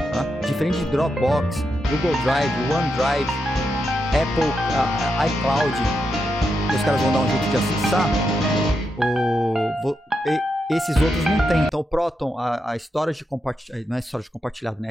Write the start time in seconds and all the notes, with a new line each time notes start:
Already playing: D3 A#3 C4 G#4 A#4
0.00 D#5
0.12 D2 F3 C5, closed hi-hat
0.41 G#2 D4 D5, closed hi-hat
0.70 D2 G#4 A#4, snare
0.98 D2 D4, high tom
1.17 C5
1.27 F2 A#3 A#4, mid tom
1.31 D5
1.43 mid tom
1.55 D2 D4, floor tom
1.70 floor tom
1.83 C2 C3 G3 C4 A#4 D#5 F5, kick, snare, crash
2.12 C2 C3 D#3 G3 C4 D#5 A#5, closed hi-hat
2.28 G#5
2.40 A#1 C3 G3 A#3 C4 D#5, snare, closed hi-hat
2.70 C2 C3 G3 C4 G5, closed hi-hat
2.99 C2 C3 G3 C4, snare, closed hi-hat
3.27 C2 C3 G3 C4 A#5, closed hi-hat
3.46 G#5
3.55 C2 C3 G3 A#3 C4 C5, kick, snare, closed hi-hat
3.84 G#1 C3 G3 C4 G4, closed hi-hat
3.88 G5
4.12 A#1 A#2 F3 A#3 C5 F5 G5, kick, snare, closed hi-hat
4.40 A#1 A#2 F3 A#3 F5 G#5, closed hi-hat
4.57 G5
4.69 G#1 A#2 F3 A#3 F5, snare, closed hi-hat
4.97 A#1 A#2 F3 A#3 F4 F5, closed hi-hat
5.26 A#1 A#2 F3 A#3 C4, snare, closed hi-hat
5.55 A#1 A#2 F3 A#3 F4, snare, closed hi-hat
5.60 G#5
5.73 G5
5.84 A#1 A#2 F3 A#3 C5, kick, snare, closed hi-hat
6.12 G1 A#2 F3 A#3 F4 F5, snare, closed hi-hat
6.41 G#1 G#2 D#3 G#3 G#4 D#5 F5, kick, snare, closed hi-hat
6.69 G#1 G#2 D#3 G#3 D#5 G#5, snare, closed hi-hat
6.84 G5
6.97 F1 G#2 D#3 G#3 C4 D#5, snare, closed hi-hat
7.12 snare
7.26 G#1 G#2 D#3 G#3 G#4 F5, snare, closed hi-hat
7.41 snare
7.55 G#1 G#2 D#3 G#3 D#4, snare, closed hi-hat
7.70 snare
7.83 G#1 G#2 D#3 G#3 G#4 G5, snare, closed hi-hat
7.98 F5, snare
8.12 G#1 G#2 D#3 G#3 C4 C5, kick, snare, closed hi-hat
8.27 snare
8.40 G#1 G#2 D#3 G#3 G#4, snare, closed hi-hat
8.45 D#5, snare
8.55 snare
8.62 snare
8.69 kick, crash
9.02 G#5
9.16 G5
9.56 F5
10.12 G#5
10.28 G5
10.72 F5
10.95 D#2 D#3 A#3 D#4 G4, kick, crash
11.24 G5, crash
11.39 F5, kick
11.54 D#2 D#3 D#5, crash